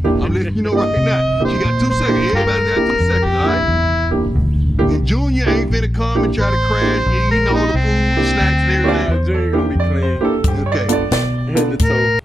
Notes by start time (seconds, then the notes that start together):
Already playing: E2
0.04 A#3 D4 E4 G4
0.29 G2
0.72 A#3 D4 E4 G4
0.77 D#5
0.97 C3
1.40 A#3 D4 E4 G4
1.45 C5
1.65 A#2
1.90 C5
2.08 A#3 D4 E4 G4
2.33 G2 F4 G4 A#4
2.76 A#3 D4 E4 G4, muted fingered electric bass stroke
3.00 F2
3.25 G4
3.44 A#3 D4 E4 G4
3.48 E4
3.68 E2
4.11 A#3 D4 E4 G4
4.35 D2
4.78 A#3 D4 E4 G4
5.03 C2
5.46 A#3 D4 E4 G4
5.70 A#1
6.15 A#3 D4 E4 G4
6.38 A1 C5
6.81 A#3 D4 E4 G4
7.06 A#1
7.31 A#4
7.50 A#3 D4 E4 G4
7.54 D#4
7.74 C2 C4
8.17 A#3 D4 E4 G4
8.40 D2
8.84 A#3 D4 E4 G4 C#5
8.88 D5
9.08 E2 C5
9.34 A4
9.53 A#3 D4 E4 G4
9.58 G4
9.75 F2
9.80 D5
10.02 C5
10.19 A#3 D4 E4 G4, muted fingered electric bass stroke
10.25 A4
10.44 G2 G4, kick, closed hi-hat
10.66 C#5
10.72 D5
10.88 B3 D4 F4 A4, closed hi-hat
10.93 D5
11.11 B2 D5, snare, closed hi-hat
11.55 B3 D4 F4 A4, closed hi-hat
11.79 A2 A#4, kick, closed hi-hat